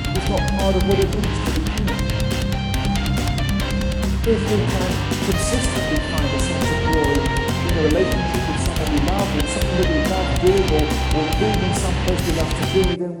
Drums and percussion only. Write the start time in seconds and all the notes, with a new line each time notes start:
0.05 kick
0.15 kick, crash
0.27 kick
0.37 kick
0.48 kick
0.59 snare, crash
0.81 kick
0.91 kick
1.02 kick, crash
1.13 kick
1.24 kick
1.46 snare, crash
1.56 kick
1.67 kick
1.78 kick
1.88 kick, crash
1.99 kick
2.10 kick
2.20 kick
2.31 snare, crash
2.42 kick
2.52 kick
2.74 kick, crash
2.85 kick
2.96 kick
3.06 kick
3.17 snare, crash
3.28 kick
3.38 kick
3.49 kick
3.60 kick, crash
3.71 kick
3.81 kick
3.92 kick
4.02 snare, crash
4.24 kick
4.46 snare
4.69 snare
4.80 snare
4.90 snare
5.11 snare
5.22 snare
5.32 kick, crash, china
5.43 kick
5.53 kick
5.64 kick
5.75 snare, china
5.96 kick
6.18 kick, china
6.40 kick
6.61 snare, china
6.93 kick
7.04 kick, china
7.15 kick
7.26 kick
7.37 kick
7.48 snare, china
7.69 kick
7.91 kick, china
8.12 kick
8.34 snare, china
8.66 kick
8.76 kick, china
8.87 kick
8.98 kick
9.08 kick
9.18 snare, china
9.40 kick
9.61 kick, china
9.83 kick
10.05 snare, china
10.36 kick
10.47 kick, china
10.58 kick
10.68 kick
10.79 kick
10.90 snare, china
11.11 kick
11.33 kick, china
11.54 kick
11.76 snare, china
12.08 kick
12.19 kick, crash, china
12.30 kick
12.40 kick
12.51 kick
12.62 snare, china
12.84 kick